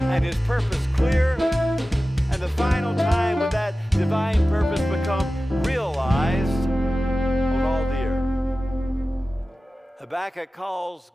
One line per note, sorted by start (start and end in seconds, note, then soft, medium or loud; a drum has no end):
0.00 0.31 C2 medium
0.00 0.16 C4 medium
0.00 0.18 C4 medium
0.18 0.26 A3 soft
0.18 0.27 A3 soft
0.18 kick medium
0.32 0.71 A1 medium
0.32 kick soft
0.32 ride medium
0.58 snare soft
0.72 1.11 C2 medium
0.72 kick soft
0.72 snare soft
0.72 hi-hat pedal soft
0.72 ride medium
0.97 1.11 D3 medium
0.97 1.11 G3 medium
0.97 1.11 C4 medium
0.97 1.11 E4 medium
0.97 kick soft
0.97 ride soft
1.12 1.36 D2 medium
1.12 kick soft
1.12 ride medium
1.38 1.75 E4 medium
1.38 1.76 E4 medium
1.38 muted upright bass stroke soft
1.38 snare soft
1.52 1.90 A#1 medium
1.52 kick soft
1.52 hi-hat pedal medium
1.52 ride medium
1.78 1.85 C4 soft
1.78 1.86 C4 medium
1.78 snare soft
1.78 ride soft
1.91 2.30 C2 medium
1.91 kick soft
1.91 snare soft
1.91 ride medium
2.17 kick soft
2.17 ride medium
2.31 2.70 D2 medium
2.31 kick soft
2.31 hi-hat pedal medium
2.45 snare soft
2.58 3.09 D3 medium
2.58 3.09 G3 medium
2.58 3.09 C4 medium
2.58 3.09 F4 medium
2.58 snare soft
2.58 ride soft
2.71 3.10 G2 medium
2.71 kick soft
2.71 ride medium
2.97 3.35 F4 medium
2.97 snare soft
3.11 3.50 F2 medium
3.11 kick soft
3.11 hi-hat pedal medium
3.11 ride medium
3.36 3.50 D4 medium
3.36 3.48 D4 medium
3.51 3.91 A2 medium
3.51 kick soft
3.51 ride medium
3.92 4.32 G2 medium
3.92 4.17 D3 medium
3.92 4.17 G3 medium
3.92 4.18 C4 medium
3.92 4.18 E4 medium
3.92 kick soft
3.92 hi-hat pedal medium
3.92 ride medium
4.33 4.75 D2 medium
4.33 5.00 D3 medium
4.33 5.00 G3 medium
4.33 5.00 C4 soft
4.33 5.00 E4 medium
4.33 kick soft
4.33 snare soft
4.33 ride soft
4.61 4.79 D4 medium
4.61 4.81 D4 medium
4.61 kick soft
4.76 5.18 E2 medium
4.76 5.49 C4 medium
4.76 5.50 C4 medium
4.76 kick soft
4.76 hi-hat pedal medium
4.76 ride medium
5.04 ride soft
5.19 5.63 C2 medium
5.19 kick soft
5.19 ride medium
5.50 5.64 D3 medium
5.50 5.64 G3 medium
5.50 5.64 C4 medium
5.50 5.64 E4 medium
5.64 6.09 D2 medium
5.64 kick soft
5.64 hi-hat pedal soft
5.64 ride medium
5.94 ride soft
6.05 9.37 F2 medium
6.05 9.40 C3 medium
6.10 9.38 F1 medium
6.10 9.43 G3 medium
6.10 9.38 C4 medium
6.10 9.40 C4 medium
6.10 kick medium
6.10 crash medium
6.14 9.46 A3 medium
6.14 9.49 E4 medium
6.41 cymbal swell soft